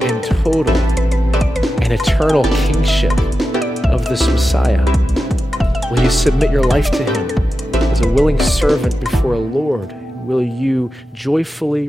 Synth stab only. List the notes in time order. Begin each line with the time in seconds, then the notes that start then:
0.01 C4 G4 A4 B4 G5
0.67 C4 G4 A4 B4 E5
0.75 C4 G4 B4 E5
1.33 C4 G4 A4 B4 E5
2.44 B3 E4 G4 A4 D5
2.51 B3 E4 G4 A4 D5
3.18 B3 E4 G4 A4 D5
3.54 B3 E4 G4 A4 G5
4.20 C4 E4 G4 B4 E5
4.28 C4 E4 G4 B4 E5
4.87 C4 E4 G4 B4 E5
5.97 D4 F#4 G4 A4 E5
6.04 D4 F#4 G4 A4 E5
6.71 D4 F#4 G4 A4 E5
7.07 C4 G4 A4 B4 G5
7.73 C4 G4 A4 B4 E5
7.81 C4 G4 A4 B4 E5
8.39 C4 E4 F#4 A4 D5
9.13 B3 E4 G4 A4 D5